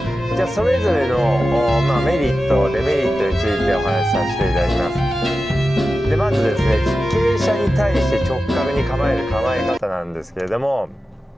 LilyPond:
<<
  \new Staff \with { instrumentName = "Violin" } { \time 2/4 \tempo 4 = 110 bes'16 c''8 bes'16 des''16 c''8 bes'16 | c''16 des''8 f''16 e''8 f''16 des''16 | c''16 des''8 c''16 e''16 des''8 c''16 | e''16 f''8 aes''16 g''8 bes''16 aes''16~ |
aes''16 e''8 f''16 g''16 f''16 e''8~ | e''4 r8 des''16 c''16 | bes'16 c''8 bes'8. des''16 c''16 | c''4. e''16 c''16 |
bes'16 c''8 bes'16 des''16 c''8 bes'16 | }
  \new Staff \with { instrumentName = "Clarinet" } { \time 2/4 f'4 e'4 | f'2 | g'2 | aes'4. r8 |
f'2 | g'2 | f'2 | e'4 e'4 |
f'4 e'4 | }
  \new Staff \with { instrumentName = "Upright piano" } { \time 2/4 r8 <bes des' f'>16 r8. <bes des' f'>16 r16 | r8 <aes des' f'>16 r8. <aes des' f'>16 r16 | r8 <g c' e'>16 r8. <g c' e'>16 r16 | r8 <aes c' f'>16 r8. <aes c' f'>16 r16 |
r8 <bes des' f'>16 r8. <bes des' f'>16 r16 | r8 <aes des' f'>16 r8. <aes des' f'>16 r16 | r8 <g c' e'>16 r8. <g c' e'>16 r16 | r8 <g c' e'>16 r8. <g c' e'>16 r16 |
r8 <bes des' f'>16 r8. <bes des' f'>16 r16 | }
  \new Staff \with { instrumentName = "Upright bass" } { \clef bass \time 2/4 bes,,4 f,4 | des,4 des,4 | c,4 e,4 | f,8 g,,8 aes,,8 bes,,8 |
bes,,4 c,4 | des,4 aes,,4 | c,4 g,4 | c,4 f,4 |
bes,,4 f,4 | }
  \new DrumStaff \with { instrumentName = "Drums" } \drummode { \time 2/4 r4 r4 | r4 r4 | r4 r4 | r4 r4 |
bd8 sn8 bd8 sn8 | bd8 sn8 bd8 sn8 | bd8 sn8 bd8 sn8 | bd8 sn8 bd8 sn8 |
r4 r4 | }
>>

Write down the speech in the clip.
じゃあそれぞれの、まあ、メリットデメリットについてお話しさせていただきます。でまずですね傾斜に対して直角に構える構え方なんですけれども、